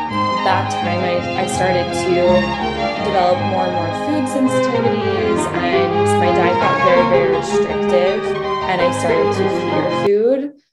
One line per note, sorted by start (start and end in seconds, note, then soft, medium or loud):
0.10 0.41 G#1 medium
0.10 0.41 G#2 medium
0.10 0.28 C4 soft
0.10 0.28 D#4 soft
0.10 0.28 C5 soft
0.10 0.37 C6 medium
0.30 0.47 G#3 soft
0.30 0.47 C4 soft
0.30 0.47 G#4 soft
0.30 0.47 D#5 soft
0.38 0.47 A#5 medium
0.47 0.77 G#1 medium
0.47 0.77 G#2 medium
0.47 0.65 C4 soft
0.47 0.66 D#4 soft
0.47 0.65 C5 soft
0.47 0.65 G#5 medium
0.65 0.84 G#3 soft
0.65 0.83 C4 soft
0.65 0.83 G#4 soft
0.65 0.83 D#5 soft
0.65 0.83 G5 medium
0.83 1.13 G#1 medium
0.83 1.13 G#2 medium
0.83 1.00 C4 soft
0.83 1.00 D#4 soft
0.83 1.00 C5 soft
0.83 1.02 F5 medium
1.00 1.19 G#3 soft
1.00 1.19 C4 soft
1.00 1.19 G#4 soft
1.00 1.19 D#5 soft
1.00 1.19 D#5 medium
1.18 1.49 F1 medium
1.18 1.48 F2 medium
1.18 1.35 F3 soft
1.18 1.35 F4 soft
1.18 1.36 F4 soft
1.18 1.35 C5 soft
1.18 1.36 F5 medium
1.36 1.54 G#3 soft
1.36 1.54 C4 soft
1.36 1.55 G#4 soft
1.36 1.54 F5 soft
1.36 1.54 G5 medium
1.54 1.84 F1 medium
1.54 1.84 F2 medium
1.54 1.72 F3 soft
1.54 1.72 F4 soft
1.54 1.72 C5 soft
1.54 1.89 G#5 medium
1.71 1.90 G#3 soft
1.71 1.90 C4 soft
1.71 1.89 G#4 soft
1.71 1.89 F5 soft
1.89 2.19 F1 medium
1.89 2.19 F2 medium
1.89 2.06 F3 soft
1.89 2.06 F4 soft
1.89 2.06 F4 medium
1.89 2.06 C5 soft
1.89 2.25 F5 medium
2.07 2.25 G#3 medium
2.07 2.25 C4 medium
2.07 2.25 G#4 soft
2.07 2.25 F5 soft
2.24 2.55 C#2 medium
2.24 2.42 F3 medium
2.24 2.42 F4 medium
2.24 2.42 C#5 medium
2.24 2.51 A#5 medium
2.42 2.60 G#3 medium
2.42 2.61 C#4 soft
2.42 2.61 G#4 medium
2.42 2.61 F5 soft
2.52 2.61 G#5 medium
2.60 2.91 D2 medium
2.60 2.92 D2 medium
2.60 2.78 G#3 soft
2.60 2.78 F4 medium
2.60 2.78 A#4 medium
2.60 2.78 G5 medium
2.78 2.98 A#3 soft
2.78 2.98 D4 soft
2.78 2.97 G#4 soft
2.78 2.97 D5 soft
2.78 2.96 F5 medium
2.97 3.28 D#2 medium
2.97 3.14 G3 soft
2.97 3.14 C#4 soft
2.97 3.15 D#4 soft
2.97 3.14 A#4 soft
2.97 3.16 D#5 medium
3.14 3.34 A#3 soft
3.14 3.33 D#4 soft
3.14 3.34 G4 soft
3.14 3.35 C#5 soft
3.14 3.34 G5 medium
3.33 3.66 G#1 medium
3.33 3.66 G#2 medium
3.33 3.52 C4 soft
3.33 3.52 D#4 soft
3.33 3.52 C5 soft
3.33 4.26 G#5 medium
3.53 3.73 G#3 soft
3.53 3.72 C4 soft
3.53 3.72 G#4 soft
3.53 3.72 D#5 soft
3.71 4.03 G#1 medium
3.71 4.04 G#2 medium
3.71 3.91 C4 soft
3.71 3.91 D#4 soft
3.71 3.91 C5 soft
3.91 4.10 G#3 soft
3.91 4.08 C4 soft
3.91 4.10 G#4 soft
3.91 4.10 D#5 soft
4.10 4.41 G#1 soft
4.10 4.41 G#2 medium
4.10 4.27 C4 soft
4.10 4.27 D#4 soft
4.10 4.28 C5 soft
4.28 4.47 G#3 soft
4.28 4.47 C4 soft
4.28 4.47 G#4 soft
4.28 4.47 D#5 soft
4.46 4.54 C3 medium
4.46 4.72 C4 medium
4.46 4.54 C5 medium
4.46 4.72 C5 medium
4.74 4.77 A#2 medium
4.74 4.83 A#3 medium
4.74 4.77 A#4 medium
4.74 4.78 A#4 medium
4.82 4.90 G#2 medium
4.82 4.90 G#3 medium
4.82 4.89 G#4 medium
4.82 5.00 G#4 medium
4.82 4.91 G#4 medium
5.00 5.18 G2 medium
5.00 5.18 G3 medium
5.00 5.18 G4 medium
5.00 5.19 G4 medium
5.18 5.36 F2 medium
5.18 5.36 F3 medium
5.18 5.36 F4 medium
5.18 5.37 F4 medium
5.18 5.36 F4 medium
5.36 5.54 D#2 medium
5.36 5.54 D#3 medium
5.36 5.44 D#4 medium
5.53 5.72 F2 medium
5.53 5.72 F3 medium
5.53 5.60 F4 medium
5.53 5.71 F4 medium
5.53 5.62 F4 medium
5.72 5.79 G2 medium
5.72 5.90 G3 medium
5.72 5.89 G4 medium
5.72 5.90 G4 medium
5.72 5.80 G4 medium
5.89 6.24 G#2 medium
5.89 6.25 G#3 medium
5.89 6.24 G#4 medium
5.89 6.25 G#4 medium
6.24 6.42 F2 medium
6.24 6.43 F3 medium
6.24 6.42 F4 medium
6.24 6.43 F4 medium
6.42 6.49 A#2 medium
6.42 6.49 A#3 medium
6.42 6.49 A#4 medium
6.42 6.61 A#4 medium
6.42 6.60 A#4 medium
6.60 6.67 C#2 medium
6.60 6.69 C#4 medium
6.60 6.88 C#5 medium
6.60 6.67 F5 medium
6.60 6.68 G#5 medium
6.77 6.84 C#2 medium
6.77 6.85 F5 medium
6.77 6.85 G#5 medium
6.77 6.86 G#5 soft
6.87 6.96 C4 medium
6.87 6.97 C5 medium
6.95 7.03 C#2 medium
6.95 7.13 A#3 medium
6.95 7.04 A#4 medium
6.95 7.03 F5 medium
6.95 7.03 G#5 medium
6.95 7.04 G#5 medium
7.13 7.21 C#2 medium
7.13 7.18 G#3 medium
7.13 7.18 G#4 medium
7.13 7.21 F5 soft
7.13 7.20 G#5 soft
7.13 7.22 G#5 soft
7.22 7.26 G3 medium
7.22 7.32 G4 medium
7.32 7.39 D2 medium
7.32 7.39 F3 medium
7.32 7.40 F4 medium
7.32 7.39 F5 medium
7.32 7.39 G#5 medium
7.32 7.39 A#5 medium
7.49 7.57 D2 medium
7.49 7.57 G#3 medium
7.49 7.69 G#4 medium
7.49 7.57 F5 soft
7.49 7.57 G#5 soft
7.49 7.58 A#5 soft
7.68 7.75 D#2 medium
7.68 8.06 G#3 medium
7.68 8.06 G#4 medium
7.68 7.76 D#5 soft
7.68 7.76 G5 medium
7.68 7.76 A#5 medium
7.87 7.94 D#2 soft
7.87 7.95 D#5 soft
7.87 7.95 G5 soft
7.87 7.95 A#5 soft
8.05 8.13 D#2 medium
8.05 8.43 G3 medium
8.05 8.43 G4 medium
8.05 8.13 D#5 soft
8.05 8.13 G5 soft
8.05 8.13 D#6 medium
8.24 8.32 D#2 soft
8.24 8.32 D#5 soft
8.24 8.32 G5 soft
8.34 8.38 C#6 medium
8.42 8.50 D#2 soft
8.42 8.50 D#5 soft
8.42 8.50 G5 soft
8.42 8.61 C6 medium
8.60 8.68 D#2 soft
8.60 8.68 D#5 soft
8.60 8.67 G5 soft
8.60 8.79 A#5 medium
8.78 9.11 G#1 medium
8.78 8.87 C4 medium
8.78 8.96 C5 medium
8.78 8.87 C5 medium
8.78 8.96 G#5 medium
8.78 8.96 C6 medium
8.96 9.15 D#5 soft
8.96 9.15 G#5 soft
8.96 9.15 C6 soft
9.06 9.10 A#3 medium
9.06 9.11 A#4 medium
9.15 9.48 G#1 medium
9.15 9.22 G#3 medium
9.15 9.33 G#4 medium
9.15 9.33 C5 soft
9.15 9.33 G#5 medium
9.15 9.33 C6 medium
9.32 9.51 G3 medium
9.32 9.51 G4 medium
9.32 9.51 D#5 soft
9.32 9.51 G#5 soft
9.32 9.51 C6 medium
9.51 9.84 G#1 medium
9.51 9.59 F3 medium
9.51 9.58 F4 medium
9.51 9.68 C5 medium
9.51 9.68 G#5 medium
9.51 9.68 C6 medium
9.68 9.88 D#3 medium
9.68 9.77 D#4 medium
9.68 9.88 D#5 soft
9.68 9.87 G#5 medium
9.68 9.87 C6 soft
9.86 10.07 F1 medium
9.86 9.96 F3 medium
9.86 10.05 F4 medium
9.86 10.04 C5 medium
9.86 10.04 G#5 medium
9.86 10.04 C6 medium
10.04 10.07 G#5 medium